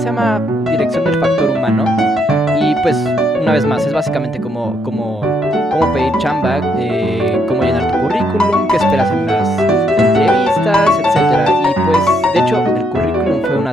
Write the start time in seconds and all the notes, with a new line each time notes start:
Already playing: B2 D4 A5
0.19 A2 C#4
0.48 B2
0.66 E5
0.78 A3 B3 F#4 D#5
0.94 C#5
1.05 E3 B4
1.24 C#5
1.37 G#3 D4 E4 D5
1.55 E5
1.67 A2
1.86 G5
1.97 A3 C#4 E4 F#5
2.17 E5
2.29 D3 D5
2.47 E5
2.60 A3 D4 F#4 F#5
2.76 F#5
2.89 B2
3.06 E5
3.17 B3 D4 F#4 D5
3.35 C#5
3.46 A2 B4
3.64 A4
3.76 E3 A3 C#4 C#5
3.93 E5
4.06 D3 D5
4.37 F#3 A3 D4
4.64 A2
4.92 F#3 A3 D4
5.22 D3 F#4 D5
5.42 G4 E5
5.52 F#3 A3 D4 A4 F#5
5.71 B4 G5
5.80 E2 D5 B5
5.99 C#5 A5
6.13 G3 A3 C#4 D5 B5
6.30 D5 A5
6.42 F#2
6.62 A4 F#5
6.73 F#3 A3 D4
6.90 G4 E5
7.02 F#2
7.20 F#4 D5
7.33 F#3 A3 D4 E4 C#5
7.50 F#4 D5
7.61 E2 G4 E5
7.80 A4 F#5
7.92 G3 B3 E4 B4 G5
8.10 D#5 A5
8.19 F#2
8.40 D#5 B5
8.53 F#3 B3 D#4 E5 C#6
8.69 D#5 B5
8.80 G2 C#5 A5
8.99 B4 G5
9.10 E3 B3 E4
9.28 A4 F#5
9.39 G2
9.58 G4 E5
9.68 E3 B3 E4 F#4 D5
9.88 G4 E5
9.98 A2 G4 E5
10.15 A4 F#5
10.27 G3 C#4 F#4 B4 G5
10.46 C#5 A5
10.56 E3
10.74 D5 B5
10.85 G3 C#4 E4 E5 C#6
11.04 C#5 A5
11.16 D3 A4 F#5
11.33 B4 G5
11.46 F#3 D4 F#4 D5 A5
11.64 C#5 A#5
11.76 F#2
11.94 D5 B5
12.06 F#3 C#4 E4 E5 C#6
12.24 C#5 A#5
12.36 B2 D#5 A5
12.54 A4 F#5
12.65 A3 B3 D#4 F#4 D#5
12.95 E2 G#4 E5
13.14 F#4 D5
13.25 G#3 B3 D4 E4 C#5
13.44 D4 B4
13.55 A2 D4 A4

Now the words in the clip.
se llama Dirección del Factor Humano. Y pues, una vez más, es básicamente como, como, cómo pedir chamba, eh, cómo llenar tu currículum, qué esperas en las entrevistas, etc. Y pues, de hecho, el currículum fue una